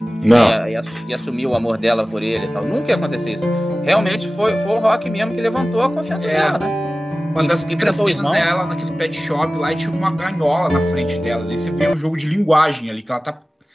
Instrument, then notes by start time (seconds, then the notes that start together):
nylon-string guitar
Already playing: E3 C#4 A4
0.07 A3
0.35 C#4
0.63 A3
0.91 E3
1.20 A3
1.48 C#4
1.78 A3
2.07 E3
2.36 D3 A4
2.63 D4
2.90 F3
3.16 F4
3.42 F3 C5
3.70 D4
3.96 F3
4.21 F4
4.48 F3 D5
4.75 D4
5.04 F3
5.30 F4
5.56 F3 A4
5.82 D4
6.08 F3
6.34 F4
6.60 D3 G4
6.85 C#4
7.11 E3
7.36 E4
7.61 E3
7.87 C#4
8.12 E3
8.38 E4
8.65 D3
8.90 C#4
9.16 E3
9.43 E4
9.68 E3
9.93 C#4
10.18 E3
10.44 E4
10.70 F2 A4
10.95 D4
11.23 F3
11.51 F4
11.80 D3 D5